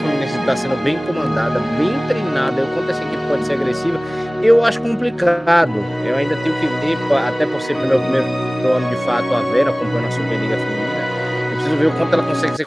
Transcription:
Already playing: D#2 A#2 D#3 F#3 D#4 F#4 G#4 D#5 G#5
0.03 D#3 G#3 D#4 F4 D#5
0.40 F#3
0.59 F#3 B3 D#6
0.77 D#4
0.87 D#5
1.14 D#2 D#3 F#3 A#3 D#4 F#4 G#4 G#5
1.43 D#4
1.53 A#2
1.71 D#5
1.90 F#4
2.26 D#3 F#4 D#5 F#5 D#6
2.65 F#4
2.83 G#3 D#6
3.01 D#4
3.10 D#5
3.37 A#2 F#3
3.65 D#4
3.76 D#4
3.93 F#3 D#5
4.13 F#4
4.50 D#3 D#5 D#6
4.87 F#4
5.06 F#3 D#6
5.26 D#4
5.34 D#5
5.61 B1 B2 D#3 F#3 B3 D#4 F#4 B4 B5
5.88 F#3 D#4
5.98 D#4
6.16 B3 D#4
6.34 F#4
6.43 D#4
6.68 B3 D#5
6.95 D#4 D#6
7.04 F#4
7.21 B3 D#5
7.39 D#4
7.49 D#4
7.74 F#2 B3 D#5 D#6
8.01 F#3 D#4
8.09 D#4
8.28 B3 D#4
8.44 F#4
8.54 D#4
8.78 B3 C#4 C#5 D#5 C#6
9.05 D#4 D#6
9.12 F#4
9.30 B3 D#5
9.47 D#4
9.56 D#4
9.80 B1 B2 D#3 F#3 B3 D#4 F#4 B4 B5
10.07 F#3 D#4
10.16 F#2
10.33 B3 D#4
10.50 F#4
10.59 D#4
10.85 B3 F4 D#5
11.11 D#4 D#6
11.20 F#4
11.37 B3 D#4 D#5
11.54 D#4
11.62 D#4 F#4
11.87 F#2 B3 C#4 G#4 G#5
12.13 F#3 D#4
12.22 D#4
12.38 B3 D#4

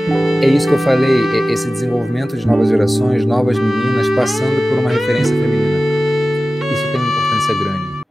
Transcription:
Already playing: A4
0.07 E3 D4 F#5
0.13 G4 B4
0.67 G4
2.45 A2 A3
2.51 D4 G4
3.54 G4
4.22 A4
4.90 B4
5.18 D3 B3
5.23 E4 F#4 A4
6.61 C#5
6.95 D5

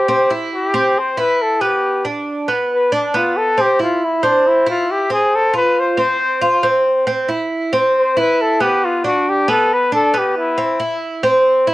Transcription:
Already playing: G4
0.08 C4
0.30 E4
0.55 G4
0.74 C4
0.99 C5
1.17 E4 B4
1.42 A4
1.61 B3 G4
2.05 D4
2.48 B3
2.73 B4
2.92 D4
3.14 B3 F4
3.37 A4
3.57 C4 G4
3.79 E4 F4
4.04 E4
4.23 C4 D4
4.47 E4
4.66 E4 F4
4.91 G4
5.10 C4 G#4
5.35 A4
5.54 F4 B4
5.80 C5
5.98 C4 C5
6.41 F4
6.63 C4
7.07 C4
7.28 E4
7.73 C4
7.97 C5
8.17 E4 B4
8.41 A4
8.60 B3 G4
8.85 F4
9.04 D4 F#4
9.29 G4
9.48 B3 A4
9.73 B4
9.92 D4 A4
10.14 B3
10.18 G4
10.38 E4
10.58 C4
10.80 E4
11.23 C4
11.67 E4

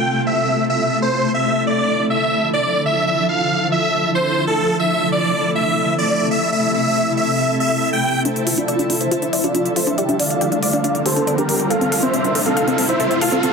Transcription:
Already playing: G5
0.26 E5
0.70 E5
1.02 C5
1.34 E5
1.67 D5
2.10 E5
2.53 D5
2.86 E5
3.07 E5
3.29 F5
3.72 E5
4.15 C5
4.47 A4
4.79 E5
5.12 D5
5.55 E5
5.98 D5
6.31 E5
6.52 E5
6.74 E5
7.17 E5
7.60 E5
7.93 G5
8.25 D4 C5 E5, closed hi-hat, riser
8.36 closed hi-hat
8.47 F4, open hi-hat
8.57 D4 F4 D5, closed hi-hat
8.68 D5, closed hi-hat
8.79 D4, closed hi-hat
8.90 D4, open hi-hat
9.00 C5 E5, closed hi-hat
9.11 F4, closed hi-hat
9.22 D4, closed hi-hat
9.33 D5, open hi-hat
9.44 D4 F4 D5, closed hi-hat
9.55 D4, closed hi-hat
9.65 closed hi-hat
9.76 F4 C5 E5, open hi-hat
9.87 D4, closed hi-hat
9.98 G4 D5 E5, closed hi-hat
10.09 D4, closed hi-hat
10.19 D4 D5 F5, open hi-hat
10.30 closed hi-hat
10.41 G4, closed hi-hat
10.52 D4, closed hi-hat
10.62 D5 F5, open hi-hat
10.73 D4, closed hi-hat
10.84 D4, closed hi-hat
10.95 closed hi-hat
11.05 G4 A4 C5, open hi-hat
11.16 D4, closed hi-hat
11.27 D5, closed hi-hat
11.38 D4 G4 A#4, closed hi-hat
11.49 D4, open hi-hat
11.60 closed hi-hat
11.70 A4 F5, closed hi-hat
11.81 C4, closed hi-hat
11.92 F5, open hi-hat
12.02 C4 C5 E5, closed hi-hat
12.14 C4, closed hi-hat
12.24 closed hi-hat
12.35 A4, open hi-hat
12.46 C4 A4 F5, closed hi-hat
12.57 F5, closed hi-hat
12.67 C4, closed hi-hat
12.78 C4, open hi-hat
12.89 C5 E5, closed hi-hat
13.00 A4, closed hi-hat
13.11 C4, closed hi-hat
13.21 A4 F5, open hi-hat
13.32 C4, closed hi-hat
13.43 C4 A4 F5, closed hi-hat

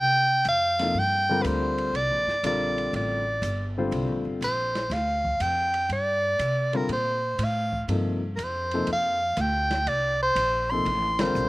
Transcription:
Already playing: C3
0.00 G5
0.45 F2 F5, hi-hat pedal, ride
0.79 C3 F3 A#3 D#4 A4, snare, ride
0.94 G2
0.99 G5
1.29 D3 G3 C4 F4 A#4
1.42 D2 B4, hi-hat pedal, ride
1.47 C5
1.78 ride
1.93 C2 D5, ride
2.10 A#1
2.27 G1, snare
2.43 A#1 D3 G3 C4 F4 A#4 D5, hi-hat pedal, ride
2.78 ride
2.93 A1 D5, ride
3.42 G1, hi-hat pedal, ride
3.78 D3 G3 C4 F4 C5
3.91 C2, ride
4.08 A#1
4.25 G1
4.41 A#1 C5, hi-hat pedal, ride
4.75 snare, ride
4.90 D2 F5, snare, ride
5.25 kick
5.40 F2 G5, hi-hat pedal, ride
5.74 ride
5.89 G2 D5, ride
6.39 C3, hi-hat pedal, ride
6.73 D3 G3 C4 F4 A#4, ride
6.89 A#2 C5, ride
7.38 A2, hi-hat pedal, ride
7.44 F5
7.72 kick
7.88 G2 C3 F3 A#3 D#4 A4, ride
8.36 F2 A#4, hi-hat pedal, ride
8.44 C5
8.71 C3 F3 A#3 D#4 A4, ride
8.87 F2, ride
8.92 F5
9.37 D2, hi-hat pedal, ride
9.41 G5
9.71 snare, ride
9.86 C2 D5, ride
10.22 C5
10.35 A#1, hi-hat pedal, ride
10.71 C3 F3 A#3 D#4 A4 C6
10.85 A1, ride
11.19 D3 G3 C4 F4 A#4 C5, snare, ride
11.35 B1, hi-hat pedal

